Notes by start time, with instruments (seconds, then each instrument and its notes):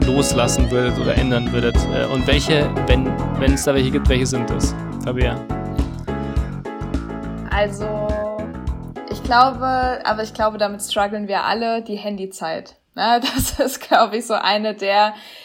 0.02 slap bass B1, lead electric guitar C#5, kick, snare, high conga
0.16 grand piano B3 C#4 E4 G#4, closed hi-hat
0.30 slap bass G#1, closed hi-hat, low conga
0.45 grand piano B3 C#4 E4 G#4, closed hi-hat
0.59 lead electric guitar E5, kick, closed hi-hat, muted conga, low conga
0.74 grand piano B3 C#4 D#4 G#4
0.81 grand piano E4
0.87 slap bass G#1, closed hi-hat, muted conga
1.04 lead electric guitar D5, closed hi-hat
1.17 slap bass F#1, lead electric guitar F#5, kick, snare, high conga
1.32 closed hi-hat
1.46 slap bass B1, lead electric guitar E5, closed hi-hat, high conga
1.61 closed hi-hat
1.74 slap bass E1, grand piano B3 C#4 E4 G#4, kick, closed hi-hat
2.03 closed hi-hat, muted conga
2.19 slap bass E1, closed hi-hat
2.32 slap bass F#1, kick, snare, high conga
2.47 grand piano B3 C#4 E4 G#4
2.61 slap bass F#1, grand piano B5, closed hi-hat, low conga
2.76 grand piano B3 C#4 E4 G#4, closed hi-hat
2.90 slap bass E1, grand piano G#5, kick, closed hi-hat, muted conga, low conga
3.05 grand piano B3 C#4 E4 G#4, closed hi-hat
3.18 slap bass E1, grand piano A5, closed hi-hat, muted conga
3.34 closed hi-hat
3.48 slap bass E2, grand piano G#5, kick, snare, high conga
3.63 grand piano F#5, closed hi-hat
3.77 slap bass C#2, open hi-hat, high conga
3.92 slap bass C#2, closed hi-hat
4.05 slap bass F#1, kick, closed hi-hat
4.21 closed hi-hat
4.34 grand piano G#3 C#4 E4 G#4, closed hi-hat, muted conga
4.41 grand piano A3
4.50 slap bass F#1, closed hi-hat
4.63 slap bass A1, kick, snare, high conga
4.79 closed hi-hat
4.92 slap bass F#1, closed hi-hat
5.07 closed hi-hat
5.21 grand piano A3 C#4 E4 G#4, kick, closed hi-hat, muted conga, low conga
5.37 closed hi-hat
5.49 slap bass F#1, grand piano A3 C#4 E4 F#4, closed hi-hat, muted conga
5.65 closed hi-hat
5.78 slap bass E1, kick, snare, high conga
5.94 closed hi-hat
6.07 slap bass C#2, grand piano A3 C#4 E4 G#4, closed hi-hat, high conga
6.23 closed hi-hat
6.36 slap bass F#1, kick, closed hi-hat
6.52 closed hi-hat
6.65 grand piano A3 C#4 E4 G#4, closed hi-hat, muted conga
6.81 slap bass F#1, closed hi-hat
6.94 slap bass A1, kick, snare, high conga
7.09 grand piano A3 C#4 E4 G#4, closed hi-hat
7.23 slap bass A1, closed hi-hat, muted conga
7.38 closed hi-hat
7.52 slap bass F#1, kick, closed hi-hat, muted conga, low conga
7.68 closed hi-hat
7.80 slap bass F#1, grand piano A3 C#4 E4 G#4, closed hi-hat, muted conga
7.96 closed hi-hat
8.09 slap bass F#2, grand piano C#5 F#5, kick, snare, high conga
8.24 grand piano B4 E5, closed hi-hat
8.38 slap bass E2, grand piano G#4 C#5, closed hi-hat, high conga
8.54 slap bass B1, grand piano E4 A4, closed hi-hat
8.67 slap bass E1, kick, closed hi-hat
8.83 closed hi-hat
8.96 grand piano B3 C#4 E4 G#4, closed hi-hat, muted conga
9.11 slap bass E1, closed hi-hat
9.25 slap bass F#1, kick, snare, high conga
9.40 closed hi-hat
9.54 slap bass G#1, closed hi-hat
9.69 closed hi-hat
9.82 grand piano B3 C#4 E4 G#4, kick, closed hi-hat, muted conga, low conga
9.98 closed hi-hat
10.11 slap bass G#1, grand piano B3 C#4 E4 F#4, closed hi-hat, muted conga
10.27 closed hi-hat
10.40 slap bass F#1, kick, snare, high conga
10.56 closed hi-hat
10.69 slap bass B1, grand piano B3 C#4 E4 G#4, closed hi-hat, high conga
10.85 closed hi-hat
10.98 slap bass E1, kick, closed hi-hat
11.14 closed hi-hat
11.26 grand piano B3 C#4 E4 G#4, closed hi-hat, muted conga
11.42 slap bass E1, closed hi-hat
11.56 slap bass F#1, kick, snare, high conga
11.71 grand piano B3 C#4 E4 G4, closed hi-hat
11.78 grand piano G#4
11.85 slap bass F#1, closed hi-hat, muted conga
12.00 closed hi-hat
12.13 slap bass E1, kick, closed hi-hat, muted conga, low conga
12.29 closed hi-hat
12.42 slap bass E1, grand piano B3 C#4 E4 G#4, closed hi-hat, muted conga
12.57 closed hi-hat
12.71 slap bass E2, kick, snare, high conga
12.86 closed hi-hat
13.00 slap bass C#2, grand piano B3 C#4 E4 G#4, open hi-hat, high conga
13.15 slap bass B1, high conga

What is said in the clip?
loslassen würdet oder ändern würdet? Äh, und welche, wenn wenn es da welche gibt, welche sind es? Tabea. Also, ich glaube, aber ich glaube, damit strugglen wir alle, die Handyzeit. Ne? Das ist, glaube ich, so eine der